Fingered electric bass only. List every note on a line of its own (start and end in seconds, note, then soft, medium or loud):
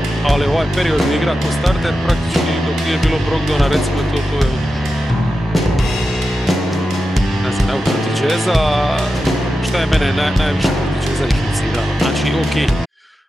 0.00 0.25 A1 medium
0.29 0.95 G1 loud
0.96 1.63 D2 loud
1.66 2.32 E2 loud
2.35 3.01 E2 medium
3.03 3.70 G1 loud
3.72 4.38 G1 medium
4.41 5.08 D2 loud
5.09 5.76 A1 loud
5.79 6.45 B1 loud
6.47 7.14 F#2 medium
7.16 7.83 G2 medium
7.86 8.52 A2 loud
8.55 9.21 B1 medium
9.24 9.90 B1 loud
9.93 10.59 F#2 loud
10.60 11.27 F#1 loud
11.30 11.97 G1 loud
11.98 12.65 D2 loud
12.68 12.86 E2 loud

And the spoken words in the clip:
ali ovaj period je igra ko starter praktički dok nije bilo Brogdona, recimo je to, to je otužno. Ne znam, evo, proti džeza, šta je mene naj, najviše proti džeza živciralo? Znači, ok, e,